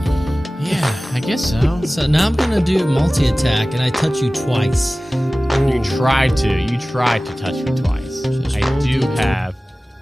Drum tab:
HH |xxxxxxxxxxxxxxxx|xxxxxxxxxxxxxxxx|xxxxxxxxxxxxxxxx|
CP |----xx------x---|----x-------x---|----xx------x---|
BD |o-------o-------|o-------o-------|o-------o-------|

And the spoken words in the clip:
Yeah, I guess so. So now I'm gonna do multi attack, and I touch you twice. Ooh. you tried to. You tried to touch me twice. Just I roll do D10. have.